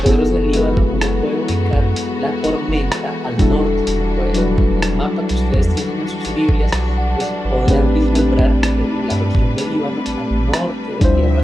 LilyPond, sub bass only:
\new Staff \with { instrumentName = "Sub bass" } { \clef bass \time 4/4 \key a \mixolydian \tempo 4 = 63 fis,,4~ fis,,16 r16 fis,16 fis,16 r8 fis,,16 fis,,16 r8 e,,8 | e,,4~ e,,16 r16 b,,16 e,16 r8 a,,16 a,,16 b,,8 r16 gis,,16 | a,,4~ a,,16 r16 g,16 a,16 r8 a,,16 a,,16 r8 d,8 | }